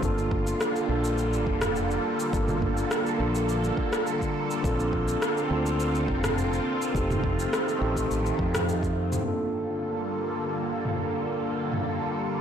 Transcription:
0.00 0.53 G1 loud
0.00 6.91 D3 medium
0.00 4.60 G3 medium
0.00 0.85 A#3 medium
0.00 6.91 A#3 medium
0.00 0.85 D4 medium
0.00 4.60 F4 medium
0.00 0.86 F4 medium
0.00 6.91 A4 medium
0.00 kick loud
0.00 shaker medium
0.05 0.87 A4 medium
0.18 shaker soft
0.31 kick loud
0.47 shaker medium
0.61 cross-stick medium
0.61 shaker soft
0.76 shaker soft
0.87 1.47 A#1 loud
0.87 2.29 A#3 medium
0.87 2.30 D4 medium
0.87 2.30 F4 medium
0.91 2.31 A4 medium
1.04 shaker medium
1.18 shaker medium
1.33 shaker soft
1.47 1.97 F1 medium
1.47 kick medium
1.61 cross-stick medium
1.61 mid tom medium
1.61 shaker medium
1.76 shaker medium
1.91 shaker soft
2.20 shaker medium
2.31 2.84 G1 medium
2.31 3.15 A#3 medium
2.31 3.16 D4 medium
2.31 3.17 F4 medium
2.31 kick loud
2.31 shaker medium
2.36 3.18 A4 medium
2.48 mid tom medium
2.48 shaker soft
2.62 kick loud
2.77 shaker medium
2.91 cross-stick medium
2.91 shaker soft
3.06 shaker soft
3.18 3.70 A#1 loud
3.18 4.60 A#3 medium
3.18 4.61 D4 medium
3.18 4.62 F4 medium
3.23 4.62 A4 medium
3.35 shaker medium
3.49 shaker medium
3.64 shaker soft
3.77 kick medium
3.93 cross-stick medium
3.93 shaker medium
4.07 shaker medium
4.21 kick medium
4.21 shaker soft
4.51 shaker medium
4.62 5.15 A#1 loud
4.62 5.46 C4 medium
4.62 9.22 C4 medium
4.62 5.47 D4 medium
4.62 9.22 F4 medium
4.62 5.48 F4 medium
4.62 kick loud
4.62 shaker soft
4.67 5.49 A4 medium
4.80 shaker soft
4.93 kick medium
5.08 shaker medium
5.22 cross-stick medium
5.22 shaker soft
5.37 shaker soft
5.48 6.10 D2 loud
5.48 6.90 C4 medium
5.48 6.91 D4 medium
5.48 6.92 F4 medium
5.53 6.93 A4 medium
5.66 shaker medium
5.80 shaker medium
5.95 shaker soft
6.08 6.59 F1 medium
6.08 kick medium
6.24 cross-stick medium
6.24 mid tom medium
6.24 shaker medium
6.38 shaker medium
6.53 shaker soft
6.82 shaker medium
6.92 7.45 F1 loud
6.92 9.23 D#3 medium
6.92 9.23 F3 medium
6.92 9.23 A3 medium
6.92 7.77 C4 medium
6.92 7.78 D#4 medium
6.92 7.79 G4 medium
6.92 kick loud
6.92 shaker soft
6.97 7.79 A4 medium
7.11 mid tom medium
7.11 shaker soft
7.24 kick medium
7.39 shaker medium
7.53 cross-stick medium
7.53 shaker medium
7.68 shaker soft
7.79 8.10 A1 loud
7.79 9.21 C4 medium
7.79 9.22 D#4 medium
7.79 9.23 G4 medium
7.84 9.24 A4 medium
7.96 kick medium
7.96 shaker medium
8.11 8.30 A1 medium
8.11 shaker soft
8.26 shaker soft
8.39 9.18 F2 medium
8.39 kick medium
8.55 cross-stick medium
8.55 mid tom medium
8.55 shaker medium
8.69 shaker medium
8.83 kick medium
8.83 shaker soft
9.12 mid tom medium
9.12 shaker medium
9.23 12.41 G2 medium
9.23 12.41 D3 medium
9.23 12.41 G3 medium
9.23 12.41 A#3 medium
9.23 12.41 D4 medium
9.23 12.41 F4 medium
9.23 12.41 A4 medium
9.28 12.41 A4 medium
10.86 mid tom medium
11.72 mid tom soft

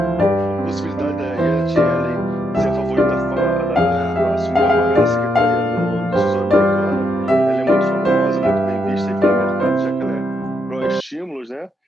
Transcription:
0.00 0.15 D2 medium
0.00 0.16 D3 soft
0.00 0.17 F3 medium
0.00 0.16 E4 medium
0.00 0.20 A4 medium
0.00 0.16 C5 medium
0.00 0.19 F5 medium
0.18 1.33 G2 medium
0.18 1.34 G4 medium
0.18 1.40 D5 medium
0.58 1.34 C4 soft
0.98 1.35 D4 medium
1.37 2.53 E2 medium
1.37 1.75 E4 medium
1.37 1.74 C5 medium
1.76 2.54 B2 soft
1.76 2.52 F4 medium
1.76 2.58 D5 medium
2.16 2.54 G3 soft
2.55 3.73 C2 medium
2.55 2.93 G4 medium
2.55 2.96 E5 medium
2.96 3.74 C3 soft
2.96 3.34 F4 medium
2.96 3.34 D5 medium
3.36 3.75 E3 soft
3.36 3.75 E4 medium
3.36 3.78 C5 medium
3.76 4.93 F2 medium
3.76 4.15 G#4 medium
3.76 4.18 F5 medium
4.16 4.94 G#3 soft
4.16 4.54 G4 soft
4.16 4.57 E5 medium
4.55 4.96 C4 medium
4.55 4.63 G#4 medium
4.55 4.63 F5 medium
4.62 4.70 G5 medium
4.69 4.95 G#4 medium
4.69 4.97 F5 medium
4.95 6.11 A#2 medium
4.95 5.34 F4 medium
4.95 5.36 D5 medium
5.35 6.12 D4 soft
5.35 6.11 A4 medium
5.35 6.16 F5 medium
5.77 6.14 F3 medium
6.12 7.26 G2 medium
6.12 6.50 G4 medium
6.12 6.53 C5 medium
6.51 7.27 G3 soft
6.51 7.25 F4 medium
6.51 7.30 D5 medium
6.92 7.28 C4 medium
7.28 8.04 C3 medium
7.28 7.65 G4 medium
7.28 7.68 E5 medium
7.67 8.42 G3 soft
7.67 8.04 F4 medium
7.67 8.06 D5 medium
8.05 8.43 C3 medium
8.05 8.42 E4 medium
8.05 8.45 C5 medium
8.43 9.58 G2 medium
8.43 9.18 G4 medium
8.43 9.23 E5 medium
8.84 9.59 G3 soft
9.22 9.60 B3 medium
9.22 9.59 F4 medium
9.22 9.58 D5 medium
9.60 10.40 C3 medium
9.60 11.01 E4 soft
9.60 10.80 C5 medium
10.01 10.80 G3 soft
10.42 11.01 C3 medium
10.81 11.01 G3 soft
10.81 11.01 C5 medium

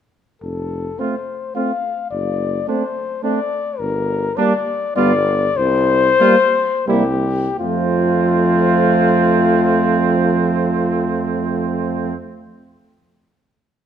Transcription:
0.42 0.90 F1 soft
0.42 1.01 A4 soft
0.99 1.15 A3 soft
0.99 1.15 C4 soft
0.99 1.15 F4 soft
0.99 1.55 C5 soft
1.55 1.71 A3 soft
1.55 1.72 C4 soft
1.55 1.71 F4 soft
1.55 2.10 F5 medium
2.11 2.59 F#1 soft
2.11 2.67 D5 medium
2.67 2.83 A3 soft
2.67 2.83 C4 soft
2.67 2.84 D4 soft
2.67 3.23 C5 medium
3.23 3.39 A3 soft
3.23 3.39 C4 soft
3.23 3.39 D4 soft
3.23 3.81 D5 medium
3.79 4.28 G1 medium
3.79 4.39 A#4 medium
4.37 4.54 G3 medium
4.37 4.53 A#3 medium
4.37 4.53 D4 medium
4.37 4.95 D5 medium
4.96 5.47 G1 medium
4.96 5.12 G3 medium
4.96 5.12 B3 medium
4.96 5.12 F4 medium
4.96 5.58 D5 medium
5.57 6.10 C2 medium
5.57 6.88 C5 loud
6.19 6.36 G3 medium
6.19 6.37 A#3 medium
6.19 6.35 F4 medium
6.87 7.48 C2 medium
6.87 7.03 G3 medium
6.87 7.04 A#3 medium
6.87 7.04 E4 medium
6.87 7.58 G4 medium
7.59 12.14 F2 medium
7.59 12.14 F3 medium
7.59 12.14 A3 medium
7.59 12.14 C4 medium
7.59 12.14 F4 medium

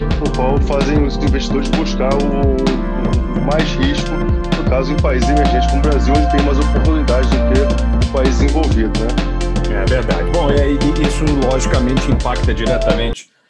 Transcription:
0.00 1.25 E1 medium
0.00 1.21 D3 medium
0.00 1.23 E3 medium
0.00 1.05 A#3 medium
0.00 1.23 A#3 medium
0.00 1.23 G4 medium
0.00 12.41 C5 medium
0.10 kick medium
0.10 snare medium
0.26 closed hi-hat medium
0.26 low bongo medium
0.34 closed hi-hat medium
0.49 low bongo soft
0.57 1.46 G3 medium
0.57 kick loud
0.72 closed hi-hat soft
0.81 snare loud
0.81 closed hi-hat medium
0.95 kick loud
0.95 low bongo medium
1.05 1.47 A#3 medium
1.27 4.97 D1 medium
1.27 4.95 F3 medium
1.27 8.67 D4 medium
1.27 3.11 E4 medium
1.27 kick loud
1.27 closed hi-hat medium
1.50 low bongo medium
1.65 closed hi-hat medium
1.73 3.07 G3 medium
1.73 snare loud
1.73 closed hi-hat medium
2.11 closed hi-hat medium
2.11 low bongo medium
2.20 3.53 A3 medium
2.20 closed hi-hat medium
2.43 kick loud
2.59 closed hi-hat soft
2.67 snare loud
2.67 closed hi-hat medium
3.05 low bongo medium
3.13 4.97 F4 medium
3.13 kick loud
3.13 closed hi-hat medium
3.36 4.69 D3 medium
3.36 low bongo medium
3.51 closed hi-hat medium
3.59 snare loud
3.59 closed hi-hat medium
3.83 kick medium
3.83 snare medium
3.98 closed hi-hat medium
3.98 low bongo medium
4.06 closed hi-hat medium
4.21 low bongo soft
4.29 kick loud
4.44 closed hi-hat soft
4.52 snare loud
4.52 closed hi-hat medium
4.67 kick loud
4.67 low bongo medium
4.76 5.19 E3 medium
4.98 8.69 A#1 medium
4.98 8.67 A#3 medium
4.98 10.53 C4 medium
4.98 kick loud
4.98 closed hi-hat medium
5.22 5.44 F5 medium
5.22 open hi-hat medium
5.22 low bongo medium
5.37 closed hi-hat medium
5.45 6.79 C4 medium
5.45 5.70 F5 medium
5.45 snare loud
5.45 closed hi-hat medium
5.69 open hi-hat medium
5.84 closed hi-hat medium
5.84 low bongo medium
5.92 closed hi-hat soft
6.07 6.12 F5 medium
6.15 6.25 F5 medium
6.15 kick loud
6.15 open hi-hat medium
6.30 closed hi-hat soft
6.38 snare loud
6.38 closed hi-hat medium
6.62 open hi-hat medium
6.76 low bongo medium
6.85 kick loud
6.85 closed hi-hat medium
7.08 open hi-hat medium
7.08 low bongo medium
7.23 closed hi-hat medium
7.31 8.65 A#3 medium
7.31 7.70 D5 medium
7.31 snare loud
7.31 closed hi-hat medium
7.55 kick medium
7.55 snare medium
7.55 open hi-hat medium
7.70 closed hi-hat medium
7.70 low bongo medium
7.78 closed hi-hat soft
7.93 low bongo soft
8.01 kick loud
8.01 open hi-hat medium
8.17 closed hi-hat soft
8.24 8.90 F4 medium
8.24 snare medium
8.24 closed hi-hat medium
8.39 kick loud
8.39 low bongo medium
8.48 8.91 D4 medium
8.48 open hi-hat medium
8.63 open hi-hat soft
8.71 12.41 F1 medium
8.71 12.40 F3 medium
8.71 12.40 A4 medium
8.71 kick loud
8.71 closed hi-hat medium
8.95 open hi-hat medium
8.95 low bongo medium
9.09 closed hi-hat medium
9.18 snare loud
9.18 closed hi-hat medium
9.41 10.74 F4 medium
9.41 open hi-hat medium
9.56 closed hi-hat medium
9.56 low bongo medium
9.64 closed hi-hat medium
9.87 11.21 A4 medium
9.87 kick loud
9.87 open hi-hat medium
10.02 closed hi-hat soft
10.11 snare medium
10.11 closed hi-hat medium
10.34 open hi-hat medium
10.49 low bongo medium
10.56 12.41 D4 medium
10.56 kick loud
10.56 closed hi-hat medium
10.81 open hi-hat medium
10.81 low bongo medium
10.96 closed hi-hat medium
11.04 snare loud
11.04 closed hi-hat medium
11.27 kick medium
11.27 snare medium
11.27 open hi-hat medium
11.42 closed hi-hat medium
11.42 low bongo medium
11.51 closed hi-hat medium
11.66 low bongo soft
11.73 kick medium
11.73 open hi-hat medium
11.89 closed hi-hat soft
11.97 snare loud
11.97 closed hi-hat medium
12.12 kick loud
12.12 low bongo medium
12.20 open hi-hat medium
12.36 open hi-hat soft
12.43 13.13 E1 medium
12.43 13.13 E3 medium
12.43 13.13 A#3 medium
12.43 13.13 G4 medium
12.43 kick loud
12.43 closed hi-hat medium
12.66 12.91 E5 medium
12.66 open hi-hat medium
12.66 low bongo medium
12.82 closed hi-hat medium
12.90 13.13 A#4 medium
12.90 snare loud
12.90 closed hi-hat medium

